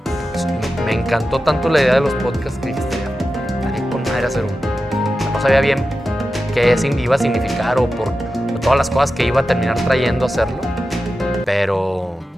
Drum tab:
CC |x---------------|----------------|----------------|----------------|
HH |xxxxxxxxxxxxxxxx|xxxxxxxxxxxxxxxx|xxxxxxxxxxxxxxxx|xxxxxxxxxxxxxxox|
CP |----x-------x---|----x-------x---|----x-------x---|----x-------x---|
SD |----o-------o---|----o-------o---|----o-------o---|----o-------o---|
BD |o-----o-o-o-----|o--o--o---------|o-----o-o-o-----|o--o--o-o-------|

CC |----------------|
HH |xxxxxxxxxxxxxxxx|
CP |----x-------x---|
SD |----o-------o---|
BD |o-----o-o-o-----|